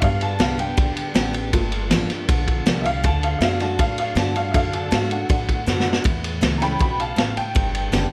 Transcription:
0.02 steel-string acoustic guitar G2, upright bass G2, honky-tonk piano G3 B3 D4 F5, kick, ride
0.21 honky-tonk piano A5, ride
0.39 upright bass C2, steel-string acoustic guitar D3 G3 B3 G4, honky-tonk piano F5, snare, ride
0.58 steel-string acoustic guitar B3 G4, honky-tonk piano G5, ride
0.77 upright bass B1, steel-string acoustic guitar D3, kick, ride
0.96 muted upright bass stroke, ride
1.14 upright bass A1, steel-string acoustic guitar D3 G3 B3 G4, snare, ride
1.33 steel-string acoustic guitar B3 G4, ride
1.53 upright bass G1, steel-string acoustic guitar G2, honky-tonk piano A3 A#3 F4, kick, ride
1.72 ride
1.90 upright bass A1, steel-string acoustic guitar F3 A#3 D4 G4, snare, ride
2.09 steel-string acoustic guitar D4 G4, snare, ride
2.29 upright bass A#1, steel-string acoustic guitar D3, kick, ride
2.48 kick, ride
2.66 upright bass C2, steel-string acoustic guitar F3 A#3 D4 G4, snare, ride
2.82 steel-string acoustic guitar G4, honky-tonk piano E5, ride
2.86 steel-string acoustic guitar D4, honky-tonk piano F5
3.04 upright bass D2, steel-string acoustic guitar D3, honky-tonk piano A5, kick, ride
3.23 honky-tonk piano F5, ride
3.39 upright bass F#2, steel-string acoustic guitar D3 A3 D4 F#4, honky-tonk piano E5, snare, ride
3.43 honky-tonk piano F5
3.60 honky-tonk piano F#3 A3 D4 A5, steel-string acoustic guitar D4 F#4, snare, ride
3.79 steel-string acoustic guitar A2, upright bass A2, honky-tonk piano F5, kick, ride
3.98 honky-tonk piano F5, ride
4.15 upright bass G2, steel-string acoustic guitar D3 A3 D4 F#4, honky-tonk piano A5, snare, ride
4.35 steel-string acoustic guitar D4 F#4, honky-tonk piano F5, ride
4.52 upright bass F#2, steel-string acoustic guitar D3, honky-tonk piano F#3 D4 A4 E5, kick, ride
4.56 honky-tonk piano F5
4.73 honky-tonk piano A5, ride
4.91 upright bass G#2, steel-string acoustic guitar D3 A3 D4 F#4, honky-tonk piano F5, snare, ride
5.10 steel-string acoustic guitar D4 F#4, honky-tonk piano F#5, ride
5.29 steel-string acoustic guitar A2, upright bass A2, honky-tonk piano F#3 A3 D4, kick, ride
5.49 kick, ride
5.66 upright bass F#2, steel-string acoustic guitar D3 A3 D4 F#4, snare
5.80 snare
5.86 steel-string acoustic guitar D4 F#4
5.93 snare
6.04 upright bass E2, steel-string acoustic guitar A2, kick, ride
6.24 ride
6.41 upright bass C#2, steel-string acoustic guitar E3 A3 C#4 E4, snare, ride
6.58 honky-tonk piano E3 A3 C#4 G5 A#5, steel-string acoustic guitar C#4 E4, snare, ride
6.63 honky-tonk piano B5
6.79 upright bass B1, steel-string acoustic guitar B2, honky-tonk piano G5 B5, kick, ride
7.00 honky-tonk piano F5 A5, ride
7.16 upright bass A1, steel-string acoustic guitar A2, honky-tonk piano F5 A5, snare, ride
7.37 honky-tonk piano G5, muted upright bass stroke, ride
7.55 upright bass G1, steel-string acoustic guitar G2, kick, ride
7.75 ride
7.92 upright bass F#1, steel-string acoustic guitar D3 G3 B3 G4, snare, ride

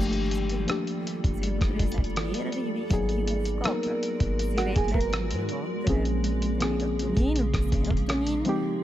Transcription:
Already playing: 808-style bass G1, synth keys F3 A3 A#3 D4 G4, ambient pad G3 F4 A4 D5
0.13 closed hi-hat
0.31 closed hi-hat
0.49 closed hi-hat
0.67 synth keys F3 A3 A#3 D4 G4, cross-stick, closed hi-hat
0.87 closed hi-hat
1.07 closed hi-hat
1.24 808-style bass G1, kick, closed hi-hat
1.43 closed hi-hat
1.61 808-style bass G1, kick, cross-stick, closed hi-hat
1.79 kick, closed hi-hat
1.92 closed hi-hat
1.98 kick
2.04 closed hi-hat
2.16 cross-stick, closed hi-hat
2.34 closed hi-hat
2.52 closed hi-hat
2.90 808-style bass G#1, synth keys F#3 A#3 B3 D#4 G#4, ambient pad G#3 F#4 A#4, kick, closed hi-hat
3.09 closed hi-hat
3.27 closed hi-hat
3.45 closed hi-hat
3.63 synth keys F#3 A#3 B3 D#4 A#4, cross-stick, closed hi-hat
3.83 closed hi-hat
4.03 closed hi-hat
4.20 808-style bass G#1, kick, closed hi-hat
4.39 closed hi-hat
4.57 nylon-string guitar F#4, cross-stick, closed hi-hat
4.76 808-style bass G#1, nylon-string guitar G#4, kick, closed hi-hat
4.88 closed hi-hat
4.94 nylon-string guitar A#4, kick
5.01 closed hi-hat
5.13 cross-stick, closed hi-hat
5.31 808-style bass G#2, closed hi-hat
5.49 closed hi-hat
5.86 808-style bass A#1, ambient pad C#3 A#3, synth keys F3 A#3 C4 C#4 G#4, kick, closed hi-hat
6.05 closed hi-hat
6.24 closed hi-hat
6.42 closed hi-hat
6.60 synth keys F3 A#3 C4 C#4 G#4, cross-stick, closed hi-hat
6.80 closed hi-hat
6.99 closed hi-hat
7.17 808-style bass A#1, kick, closed hi-hat
7.36 closed hi-hat
7.54 808-style bass A#1, kick, cross-stick, closed hi-hat
7.72 kick, closed hi-hat
7.85 closed hi-hat
7.91 kick
7.97 closed hi-hat
8.09 cross-stick, closed hi-hat
8.27 closed hi-hat
8.45 synth keys F3 G#3 C4 D#4 G4, closed hi-hat

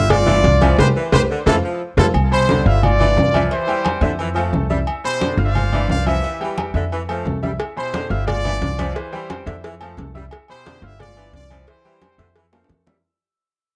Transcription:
Already playing: upright bass G1, grand piano F4 F5 F6, trumpet section E5
0.10 trumpet section F4 D5, cowbell, high conga, low conga, low agogo
0.26 saxophone section E3, grand piano D4 D5 D6, high conga, low conga, low agogo
0.44 upright bass C2, cowbell, high conga
0.60 grand piano E3 E4 E5, saxophone section F3, cowbell, high conga, low agogo
0.78 upright bass C2, trumpet section G4 B4 C5, grand piano G4 B4 C5, cowbell, low conga, high timbale
0.96 saxophone section E3
1.12 upright bass C2, trumpet section G4 B4 C5, grand piano G4 B4 C5, cowbell, low conga, high timbale
1.30 saxophone section D3
1.46 upright bass F2, saxophone section E3, trumpet section E4 F4 A4, grand piano F4 A4 C5, cowbell, low conga, high timbale
1.64 saxophone section F3
1.97 upright bass F2, saxophone section G3, trumpet section E4 F4 A4, grand piano F4 A4 C5, cowbell, low conga, high timbale
2.14 upright bass C2, high conga, low agogo
2.31 grand piano B2 C5 B5, trumpet section E4 G4 C5, high conga, low agogo
2.48 saxophone section D3, high conga
2.66 upright bass G1, grand piano F4 F5 F6, trumpet section E5, high conga
2.83 trumpet section F4 D5, high conga, low conga, low agogo
3.00 saxophone section E3, grand piano D4 D5 D6, high conga, low conga, low agogo
3.16 upright bass C2, high conga, low timbale
3.34 grand piano E3 E4 E5, saxophone section F3, high conga, low agogo
3.51 grand piano E3 E4 E5, trumpet section E4 G4 C5, high conga, low agogo
3.67 saxophone section E3, grand piano G3 G4 G5, high conga, low agogo
3.85 high conga, low agogo
4.01 upright bass F2, saxophone section D3, grand piano E4 E5 E6, high conga
4.19 saxophone section E3, high conga, low agogo
4.35 saxophone section F3, grand piano A3 A4 A5, high conga, low agogo
4.53 upright bass C2, high conga, low timbale
4.70 saxophone section G3, grand piano E4 E5 E6, high conga
4.87 high conga, low agogo
5.04 grand piano B2 C5 B5, trumpet section E4 G4 C5, high conga, low agogo
5.21 saxophone section D3, high conga
5.37 upright bass G1, grand piano F4 F5 F6, high conga
5.45 trumpet section C5 D5 F5
5.55 high conga, low conga, low agogo
5.73 saxophone section E3, grand piano D4 D5 D6, high conga, low conga, low agogo
5.88 upright bass C2, trumpet section F5, high conga, low timbale
6.07 grand piano E3 E4 E5, saxophone section F3, trumpet section G4 B4 E5, high conga, low agogo
6.24 grand piano E3 E4 E5, high conga, low agogo
6.40 saxophone section E3, grand piano G3 G4 G5, high conga, low agogo
6.58 high conga, low agogo
6.74 upright bass F2, saxophone section D3, grand piano E4 E5 E6, high conga
6.92 saxophone section E3, high conga, low agogo
7.09 saxophone section F3, grand piano A3 A4 A5, high conga, low agogo
7.25 upright bass C2, high conga, low timbale
7.43 saxophone section G3, grand piano E4 E5 E6, high conga
7.59 cowbell, high conga, low agogo
7.76 grand piano B2 C5 B5, trumpet section E4 G4 C5, high conga, low agogo
7.94 saxophone section D3, cowbell, high conga
8.10 upright bass G1, grand piano F4 F5 F6, trumpet section E5, high conga
8.27 trumpet section F4 D5, cowbell, high conga, low conga, low agogo
8.44 saxophone section E3, grand piano D4 D5 D6, high conga, low conga, low agogo
8.61 upright bass C2, cowbell, high conga
8.78 grand piano E3 E4 E5, saxophone section F3, cowbell, high conga, low agogo
8.95 grand piano E3 E4 E5, trumpet section E4 G4 C5, cowbell, high conga, low agogo
9.12 saxophone section E3, grand piano G3 G4 G5, high conga, low agogo
9.30 cowbell, high conga, low agogo
9.46 upright bass F2, saxophone section D3, grand piano E4 E5 E6, cowbell, high conga
9.64 saxophone section E3, cowbell, high conga, low agogo
9.81 saxophone section F3, grand piano A3 A4 A5, high conga, low agogo
9.97 upright bass C2, cowbell, high conga, low timbale
10.14 saxophone section G3, grand piano E4 E5 E6, high conga
10.31 cowbell, high conga, low agogo
10.48 grand piano B2 C5 B5, trumpet section E4 G4 C5, high conga, low agogo
10.66 saxophone section D3, cowbell, high conga
10.82 upright bass G1, grand piano F4 F5 F6, trumpet section E5, high conga
10.99 trumpet section F4 D5, cowbell, high conga, low conga, low agogo
11.17 saxophone section E3, grand piano D4 D5 D6, high conga, low agogo
11.33 upright bass C2, trumpet section F4 D5, cowbell, high conga
11.50 grand piano E3 E4 E5, saxophone section F3, cowbell, high conga, low agogo
11.67 grand piano E3 E4 E5, trumpet section E4 G4 C5, cowbell, high conga, low agogo
11.85 saxophone section E3, grand piano G3 G4 G5, high conga, low agogo
12.02 cowbell, high conga, low agogo
12.18 upright bass F2, saxophone section D3, grand piano E4 E5 E6, cowbell, high conga
12.36 saxophone section E3, cowbell, high conga, low agogo
12.52 saxophone section F3, grand piano A3 A4 A5, high bongo, high conga, high timbale, low agogo
12.64 high timbale
12.69 upright bass F2, cowbell, low bongo, high conga
12.86 saxophone section G3, grand piano E4 E5 E6, low bongo, high conga, low timbale

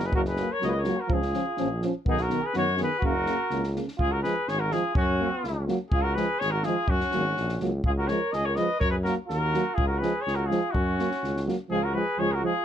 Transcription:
Already playing: tuba F#1
0.04 flugelhorn G#4, trumpet B4
0.13 tuba F#1, euphonium F#3 A#3, flugelhorn F#4, trumpet A#4, kick
0.25 flugelhorn G#4, trumpet B4, snare
0.36 euphonium F#3 A#3, snare
0.51 flugelhorn A#4, trumpet C#5
0.60 tuba C#2, euphonium F#3 A#3, flugelhorn A#4, trumpet D#5, snare
0.67 flugelhorn A#4 B4, trumpet C#5 D#5
0.74 flugelhorn A#4, trumpet C#5
0.84 euphonium F#3 A#3, snare
0.97 flugelhorn F#4, trumpet A#4
1.09 tuba C#2, euphonium F3 C#4, flugelhorn F4, kick
1.13 trumpet G#4
1.22 snare
1.33 euphonium F3 C#4, snare
1.57 tuba A#1, euphonium F3 C#4, snare
1.82 euphonium F3 C#4, snare
2.06 tuba B1, euphonium D#3 B3, flugelhorn D#4, trumpet G#4, kick
2.17 flugelhorn F#4, snare
2.22 trumpet A#4
2.29 euphonium D#3 B3, snare
2.42 flugelhorn G#4, trumpet B4
2.54 tuba F#2, euphonium D#3 B3, flugelhorn F#4, snare
2.58 trumpet C#5
2.77 euphonium D#3 B3, flugelhorn G#4, snare
2.83 trumpet B4
2.99 flugelhorn F#4, kick
3.03 tuba F#1, euphonium C#3 A#3, trumpet A#4
3.26 euphonium C#3 A#3, snare
3.50 tuba C#2, euphonium C#3 A#3, snare
3.64 snare
3.75 euphonium C#3 A#3, snare
3.88 snare
3.98 tuba C#2, flugelhorn F4, trumpet G#4, kick
4.11 flugelhorn F#4, trumpet A#4
4.22 euphonium F3 G#3, flugelhorn G#4, trumpet B4, snare
4.46 tuba G#1, flugelhorn G#4, trumpet C#5, snare
4.59 flugelhorn F#4, trumpet A#4
4.71 euphonium F3 G#3, flugelhorn F4, trumpet G#4, snare
4.95 tuba F#2, flugelhorn C#4, trumpet F#4, kick
5.19 euphonium F#3 A#3
5.44 tuba C#2, snare
5.67 euphonium F#3 A#3, snare
5.89 tuba C#2, flugelhorn F4, trumpet G#4, kick
6.02 flugelhorn F#4, trumpet A#4
6.14 euphonium F3 G#3, flugelhorn G#4, trumpet B4, snare
6.39 tuba G#1, flugelhorn G#4, trumpet C#5, snare
6.51 flugelhorn F#4, trumpet A#4
6.63 euphonium F3 G#3, flugelhorn F4, trumpet G#4, snare
6.88 tuba F#2, flugelhorn C#4, trumpet F#4, kick
7.01 snare
7.11 tuba G#1, euphonium F#3 A#3, snare
7.37 tuba A#1, snare
7.49 snare
7.60 tuba C#2, euphonium F#3 A#3, snare
7.84 tuba C#2, flugelhorn F4, trumpet G#4, kick
7.98 flugelhorn F#4, trumpet A#4
8.07 euphonium F3 G#3, flugelhorn A#4, trumpet C#5, snare
8.32 tuba C#2, flugelhorn G#4, trumpet D#5, snare
8.45 flugelhorn A#4, trumpet C#5
8.56 euphonium F3 G#3, flugelhorn B4, trumpet D#5, snare
8.79 tuba F#2, flugelhorn A#4, trumpet C#5, kick
8.90 flugelhorn G#4, trumpet B4
9.03 euphonium F#3 A#3, flugelhorn F#4, trumpet A#4, snare
9.27 tuba D#2, flugelhorn F#4, trumpet A#4, snare
9.54 euphonium F#3 A#3, snare
9.74 flugelhorn F4, trumpet G#4, kick
9.78 tuba C#2
9.87 flugelhorn F#4, trumpet A#4
9.98 euphonium F3 G#3, flugelhorn G#4, trumpet B4
10.03 snare
10.21 flugelhorn G#4, trumpet C#5
10.27 tuba C#2, snare
10.35 flugelhorn F#4, trumpet A#4
10.46 flugelhorn F4, trumpet G#4
10.50 euphonium F3 G#3, snare
10.71 tuba F#2, flugelhorn C#4, trumpet F#4, kick
10.98 euphonium F#3 A#3, snare
11.11 snare
11.23 tuba C#2, snare
11.37 snare
11.46 euphonium F#3 A#3, snare
11.70 tuba C#2, euphonium F3 G#3, flugelhorn F4, trumpet G#4
11.83 flugelhorn F#4, trumpet A#4
11.94 euphonium F3 G#3, trumpet B4
11.98 flugelhorn G#4
12.18 tuba C#2, euphonium F3 G#3, trumpet C#5
12.23 flugelhorn G#4
12.32 flugelhorn F#4, trumpet A#4
12.43 euphonium F3 G#3, flugelhorn F4, trumpet G#4

